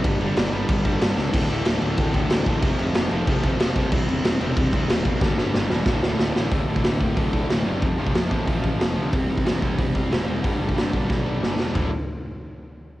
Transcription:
<<
  \new Staff \with { instrumentName = "Overdriven electric guitar" } { \clef bass \time 4/4 \key g \major \tempo 4 = 184 <g, d g>8 <g, d g>8 <g, d g>8 <g, d g>8 <g, d g>8 <g, d g>8 <g, d g>8 <g, d g>8 | <d, a, d>8 <d, a, d>8 <d, a, d>8 <d, a, d>8 <d, a, d>8 <d, a, d>8 <d, a, d>8 <d, a, d>8 | <f, c f>8 <f, c f>8 <f, c f>8 <f, c f>8 <f, c f>8 <f, c f>8 <f, c f>8 <f, c f>8 | <c g c'>8 <c g c'>8 <c g c'>8 <c g c'>8 <c g c'>8 <c g c'>8 <c g c'>8 <c g c'>8 |
<g, d g>8 <g, d g>8 <g, d g>8 <g, d g>8 <d, a, d>8 <d, a, d>8 <d, a, d>8 <d, a, d>8 | <d, a, d>8 <d, a, d>8 <d, a, d>8 <d, a, d>8 <d, a, d>8 <d, a, d>8 <d, a, d>8 <d, a, d>8 | <f, c f>8 <f, c f>8 <f, c f>8 <f, c f>8 <f, c f>8 <f, c f>8 <f, c f>8 <f, c f>8 | <c g c'>8 <c g c'>8 <c g c'>8 <c g c'>8 <c g c'>8 <c g c'>8 <c g c'>8 <c g c'>8 |
<g, d g>8 <g, d g>8 <g, d g>8 <g, d g>8 <g, d g>8 <g, d g>8 <g, d g>8 <g, d g>8 | <d, a, d>8 r2. r8 | }
  \new Staff \with { instrumentName = "Picked electric bass" } { \clef bass \time 4/4 \key g \major g,,8 g,,8 g,,8 g,,8 g,,8 g,,8 g,,8 cis,8 | d,,8 d,,8 d,,8 d,,8 d,,8 d,,8 d,,8 a,,8 | f,,8 f,,8 f,,8 f,,8 f,,8 f,,8 f,,8 c,8 | e,,8 e,,8 e,,8 e,,8 e,,8 e,,8 e,,8 b,,8 |
g,,8 g,,8 g,,8 e,,8 d,,8 d,,8 d,,8 a,,8 | d,,8 d,,8 d,,4 d,,8 d,,8 d,,8 fis,,8 | f,,8 f,,8 f,8 a,,8 a,,4 f,,8 d,8 | e,,8 e,,8 e,,4 e,,8 e,,8 e,,8 e,,8 |
g,,8 g,,8 g,8 b,,8 b,,4 g,,8 e,,8 | d,,8 r2. r8 | }
  \new DrumStaff \with { instrumentName = "Drums" } \drummode { \time 4/4 <cymc bd>8 cymc8 <cymc sn>8 cymc8 <cymc bd>8 <cymc bd>8 <cymc sn>8 sn8 | <cymc bd>8 cymc8 <cymc sn>8 cymc8 <cymc bd>8 <cymc bd>8 <cymc sn>8 <cymc bd>8 | <cymc bd>8 cymc8 <cymc sn>8 cymc8 <cymc bd>8 <cymc bd>8 <cymc sn>8 <cymc bd>8 | <cymc bd>8 cymc8 <cymc sn>8 cymc8 <cymc bd>8 <cymc bd>8 <cymc sn>8 <cymc bd>8 |
<bd sn>8 sn8 sn8 sn8 <bd sn>8 sn8 sn8 sn8 | <hho bd>8. bd16 <hho sn>8 bd8 <hho bd>8 bd8 <hho sn>4 | <hho bd>8. bd16 <hho sn>8 bd8 <hho bd>8 bd8 <hho sn>4 | <hho bd>8. bd16 <hho sn>8 bd8 <hho bd>8 bd8 <hho sn>4 |
<hho bd>8. bd16 <hho sn>8 bd8 <bd sn>4 sn8 sn8 | <bd rb tomfh>4 r4 r4 r4 | }
>>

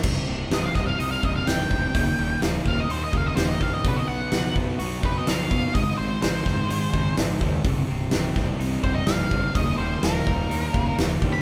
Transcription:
<<
  \new Staff \with { instrumentName = "Lead electric guitar" } { \time 4/4 \key c \minor \tempo 4 = 126 r4 ees''16 f''16 ees''16 f''16 ees''16 f''16 ees''16 f''16 g''4~ | g''4 r8 f''16 ees''16 c''16 ees''16 f''16 ees''16 c''16 ees''16 f''16 ees''16 | b'16 dis''16 fis''4 r4 b'16 dis''16 f''4 | ees''8 c''8 c''2 r4 |
r2 r8 c''16 ees''16 f''4 | ees''8 c''8 bes'2 r8. b''16 | }
  \new Staff \with { instrumentName = "Clean electric guitar" } { \clef bass \time 4/4 \key c \minor c,8 c8 g8 c8 ees'8 g8 g,8 c8 | ees,8 g8 bes8 g8 ees'8 bes8 ees8 g8 | b,8 b8 dis'8 b8 fis'8 dis'8 fis8 b8 | aes,8 c'8 ees'8 c'8 aes'8 ees'8 aes8 c'8 |
c,8 c8 g8 c8 ees'8 g8 g,8 c8 | ees,8 g8 bes8 g8 ees'8 bes8 ees8 g8 | }
  \new Staff \with { instrumentName = "Distorted electric guitar" } { \clef bass \time 4/4 \key c \minor <c, g, c>4 <c, g, c>8 <c, g, c>8 <c, g, c>4 <c, g, c>8 <c, g, c>8 | <ees, bes, ees>4 <ees, bes, ees>8 <ees, bes, ees>8 <ees, bes, ees>4 <ees, bes, ees>8 <ees, bes, ees>8 | <b, fis b>4 <b, fis b>8 <b, fis b>8 <b, fis b>4 <b, fis b>8 <b, fis b>8 | <aes, ees aes>4 <aes, ees aes>8 <aes, ees aes>8 <aes, ees aes>4 <aes, ees aes>8 <aes, ees aes>8 |
<c, g, c>4 <c, g, c>8 <c, g, c>8 <c, g, c>4 <c, g, c>8 <c, g, c>8 | <ees, bes, ees>4 <ees, bes, ees>8 <ees, bes, ees>8 <ees, bes, ees>4 <ees, bes, ees>8 <ees, bes, ees>8 | }
  \new Staff \with { instrumentName = "Fingered electric bass" } { \clef bass \time 4/4 \key c \minor c,,8 c,,8 c,,8 c,,8 c,8 c,,8 c,,8 d,,8 | ees,,8 ees,,8 ees,,8 ees,,8 ees,8 ees,,8 ees,,8 bes,,8 | b,,8 b,,8 b,,8 b,,8 b,,8 b,,8 b,,8 bes,,8 | aes,,8 aes,,8 aes,,8 aes,,8 aes,8 aes,,8 aes,,8 ees,8 |
c,,8 c,,8 c,,8 c,,8 c,8 c,,8 c,,8 g,,8 | ees,,8 ees,,8 ees,,8 ees,,8 ees,8 ees,,8 ees,,8 bes,,8 | }
  \new DrumStaff \with { instrumentName = "Drums" } \drummode { \time 4/4 <cymc bd>4 <hho sn>8 <bd sn>8 hho8 bd8 <hho sn>8 bd8 | <hho bd>4 <hho sn>8 bd8 hho8 bd8 <hho sn>8 bd8 | <hho bd>4 <hho sn>8 bd8 hho8 bd8 <hho sn>8 bd8 | <hho bd>4 <hho sn>8 <bd sn>8 hho8 bd8 <hho sn>8 bd8 |
<hho bd>4 <hho sn>8 <bd sn>8 hho8 bd8 <hho sn>8 bd8 | <hho bd>4 <hho sn>8 bd8 hho8 bd8 <hho sn>8 bd8 | }
>>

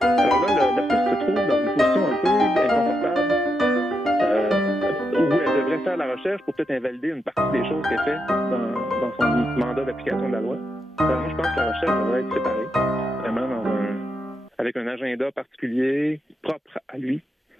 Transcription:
\new Staff \with { instrumentName = "Grand piano" } { \time 6/8 \key c \minor \tempo 4. = 67 << { f''16 g''16 b''16 aes''16 g''8 f''8. d''16 d''8 | ees''8. aes''16 g''16 ees''16 f''8. d''16 d''8 | d''8. f''16 ees''8 d''8 d''8 b'16 d''16 | c''2~ c''8 r8 |
<ees'' c''' ees'''>8. <g'' g'''>16 <f'' f'''>8 <ees'' c''' ees'''>8. <c'' c'''>16 <c'' c'''>8 | <f'' d''' f'''>2. | <ees'' c''' ees'''>8. <g'' g'''>16 <f'' f'''>8 <ees'' c''' ees'''>8. <c'' c'''>16 <c'' c'''>8 | <ees'' c''' ees'''>2. | } \\ { b16 d'16 g'16 d'16 g'16 d'16 b16 g'16 d'16 g'16 d'16 g'16 | c'16 ees'16 g'16 c'16 ees'16 g'16 bes16 d'16 f'16 d'16 f'16 d'16 | b16 f'16 g'16 d'16 f'16 g'16 g16 d'16 g'16 b16 d'16 g'16 | <c' ees' g'>4. r4. |
<c, c>4. <g c' g'>4. | <d, d>4. <g b g'>4. | <ees, ees>4. <g c' g'>4. | <c, c>4. <g c' g'>4. | } >> }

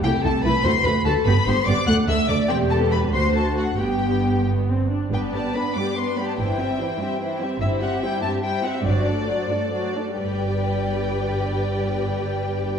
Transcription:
<<
  \new Staff \with { instrumentName = "Violin section" } { \time 6/8 \key g \major \tempo 4. = 94 g''8 a''8 b''8 c'''8 b''8 a''8 | b''8 c'''8 d'''8 fis'''8 e'''8 d'''8 | g''8 a''8 b''8 c'''8 a''8 fis''8 | g''4. r4. |
g''8 a''8 b''8 d'''8 c'''8 b''16 a''16 | g''2~ g''8 r8 | e''8 fis''8 g''8 a''8 g''8 fis''16 e''16 | d''2~ d''8 r8 |
g''2.~ | g''2. | }
  \new Staff \with { instrumentName = "Violin section" } { \time 6/8 \key g \major g'8 a'8 b'8 c''8 b'8 a'8 | b'8 c''8 d''8 fis''8 e''8 d''8 | g'8 a'8 b'8 c''8 a'8 fis'8 | g'4. r4. |
b'8 <g' d''>8 b'8 <g' d''>8 b'8 <g' d''>8 | <e' c''>8 <g' e''>8 <e' c''>8 <g' e''>8 <e' c''>8 <g' e''>8 | <e' c''>8 <g' e''>8 <e' c''>8 <g' e''>8 <e' c''>8 <g' e''>8 | <c'' d''>8 <a' d''>8 <c'' d''>8 <a' d''>8 <c'' d''>8 <a' d''>8 |
<b' d''>2.~ | <b' d''>2. | }
  \new Staff \with { instrumentName = "Viola section" } { \time 6/8 \key g \major << { e'8 e'8 e'8 fis'8 fis'8 fis'8 | g'8 g'8 g'8 a'8 a'8 a'8 | g'4. fis'4. | g'4. b8 c'8 d'8 |
d'8 b8 d'8 b8 d'8 b8 | e'8 c'8 e'8 c'8 e'8 c'8 | e'8 g'8 e'8 g'8 e'8 g'8 | fis'8 d'8 fis'8 d'8 fis'8 d'8 |
g'2.~ | g'2. | } \\ { a8 a8 a8 a8 a8 a8 | b8 b8 b8 a8 a8 a8 | c'8. b8. a4. | b4. r4. |
b8 g8 b8 g8 b8 g8 | e8 g8 e8 g8 e8 g8 | g8 c'8 g8 c'8 g8 c'8 | fis8 a8 fis8 a8 fis8 a8 |
g2.~ | g2. | } >> }
  \new Staff \with { instrumentName = "Cello section" } { \clef bass \time 6/8 \key g \major c,8 c,8 c,8 d,8 d,8 d,8 | g,8 g,8 g,8 d,8 d,8 d,8 | e,4. d,4. | g,2~ g,8 r8 |
g,4. g,4. | g,4. g,4. | g,4. g,4. | g,4. g,4. |
g,2.~ | g,2. | }
  \new Staff \with { instrumentName = "Double bass section" } { \clef bass \time 6/8 \key g \major c,8 c,8 c,8 d,8 d,8 d,8 | g,,8 g,,8 g,,8 d,8 d,8 d,8 | e,,4. d,4. | g,,2~ g,,8 r8 |
g,,4 r2 | g,,4 r2 | g,,4 r2 | g,,4 r2 |
g,,2.~ | g,,2. | }
>>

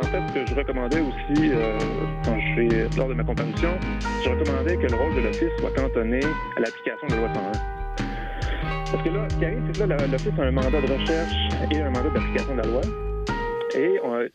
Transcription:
<<
  \new Staff \with { instrumentName = "Hammered dulcimer" } { \time 4/4 \key gis \minor \tempo 4 = 68 g'2. r4 | r8 ais'4 ais'4. b'4 | g'2 r2 | r8 g'4 gis'4. ais'4 | }
  \new Staff \with { instrumentName = "Clean electric guitar" } { \time 4/4 \key gis \minor <dis dis' g' g''>16 r4. <dis dis' g' cis''>2~ <dis dis' g' cis''>16 | <gis b dis' ais'>4.~ <gis b dis' ais'>16 <gis dis' ais' b'>16 r2 | <dis dis' g' g''>16 r4. <dis dis' g' cis''>2~ <dis dis' g' cis''>16 | <gis dis' ais' b'>4.~ <gis dis' ais' b'>16 <gis dis' ais' b'>16 r2 | }
  \new Staff \with { instrumentName = "Sub bass" } { \clef bass \time 4/4 \key gis \minor r8. dis,,4 dis,,4~ dis,,16 g,,16 dis,,16 ais,,16 r16 | gis,,8. dis,4 gis,,4~ gis,,16 dis,,16 r8. | r8. dis,,4 dis,,4~ dis,,16 dis,,8. cis,16 | gis,,8. dis,4 gis,,4~ gis,,16 dis,,16 r8. | }
  \new DrumStaff \with { instrumentName = "Drums" } \drummode { \time 4/4 <hh bd>16 sn16 <hh bd>8 <hh sn>8 <hh sn>8 <hh sn>8 <hh bd>8 sn16 hh8 sn16 | <hh bd>16 sn16 hho16 hh16 <hh sn>16 hh16 <hh bd>16 bd16 hh16 sn16 <hh bd>8 <hh sn>8 hh8 | <hh bd>16 sn16 <hh bd>8 <hh sn>8 <hh bd>8 hh8 <hh bd>8 hh16 sn16 hh8 | <hh bd>16 sn16 hho16 hh16 <hh sn>16 hh16 <hh bd>16 bd16 hh16 sn16 <hh bd>8 <hh sn>8 hh8 | }
>>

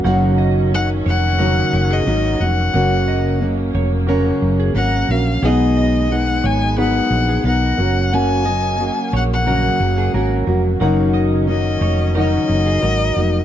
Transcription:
<<
  \new Staff \with { instrumentName = "Violin" } { \time 4/4 \key dis \minor \tempo 4 = 89 r4 fis''8 fis''4~ fis''16 dis''8. fis''8~ | fis''4 r2 fis''8 eis''8 | dis''4 fis''8 gis''8 fis''4 fis''4 | gis''4. fis''16 fis''4. r8. |
r4 dis''4 dis''2 | }
  \new Staff \with { instrumentName = "Clean electric guitar" } { \time 4/4 \key dis \minor fis''8 dis''8. r16 cis''16 r16 ais'16 r8 gis'16 ais'8. r16 | fis''8 dis''8. r16 cis''16 r16 ais'16 r8 gis'16 ais'8. r16 | fis''8 dis''8. r16 cis''16 r16 b'16 r8 gis'16 ais'8. r16 | fis''8 dis''8. r16 cis''16 r16 ais'16 r8 gis'16 ais'8. r16 |
fis''8 dis''8. r16 cis''16 r16 ais'16 r8 gis'16 ais'8. r16 | }
  \new Staff \with { instrumentName = "Grand piano" } { \time 4/4 \key dis \minor << { r1 | r1 | r1 | r2. gis''8 fis''8 |
r1 | } \\ { <dis' fis' ais' cis'' eis'' fis''>4. r8 <dis' fis' ais' cis'' fis''>4. r8 | <fis' ais' cis''>4. r8 <fis' ais' cis''>4. r8 | <cis' dis' fis' gis' b' fis''>4. r8 <dis' fis' gis' b' fis''>4. <ais' cis'' fis''>8~ | <ais' cis'' fis''>4 r4 <ais' cis'' fis''>4. r8 |
<dis' fis' ais' cis'' fis''>4. r8 <dis' fis' ais' cis'' fis''>4. r8 | } >> }
  \new Staff \with { instrumentName = "Steel-string acoustic guitar" } { \time 4/4 \key dis \minor <fis, cis fis ais dis' fis'>4 <fis ais dis' fis'>4 <cis fis ais dis' fis'>4 <fis ais dis' fis'>8 <fis ais dis' fis'>8 | <fis, cis fis ais cis' fis'>4 <fis ais cis' fis'>4 <cis fis ais cis' fis'>4 <fis ais cis' fis'>8 <fis ais cis' fis'>8 | <b, fis b dis' gis'>4 <fis b dis' gis'>4 <fis b dis' gis'>4 <fis b dis' gis'>8 <fis ais cis' fis'>8 | <fis, cis fis ais cis' fis'>8 <fis ais cis' fis'>8 <fis ais cis' fis'>4 <fis, cis fis ais cis' fis'>4 <fis ais cis' fis'>8 <fis ais cis' fis'>8 |
<fis, cis fis ais dis' fis'>4 <fis ais dis' fis'>4 <cis fis ais dis' fis'>4 <fis ais dis' fis'>8 <fis ais dis' fis'>8 | }
  \new Staff \with { instrumentName = "String section" } { \clef bass \time 4/4 \key dis \minor << { <dis cis'>1 | <cis ais>1 | <dis b>2.~ <dis b>8 <cis ais>8~ | <cis ais>1 |
<dis cis'>1 | } \\ { fis1~ | fis1 | gis2.~ gis8 fis8~ | fis1~ |
fis1 | } >> }
  \new Staff \with { instrumentName = "Fingered electric bass" } { \clef bass \time 4/4 \key dis \minor fis,,4. eis,,4 fis,,8 gis,,8 eis,,8 | fis,,4. eis,,4 fis,,8 gis,,8 ais,,8 | b,,4. gis,,4 ais,,8 b,,8 fis,,8~ | fis,,4. ais,,4 fis,,8 gis,,8 eis,,8 |
fis,,4. eis,,4 fis,,8 gis,,8 eis,,8 | }
>>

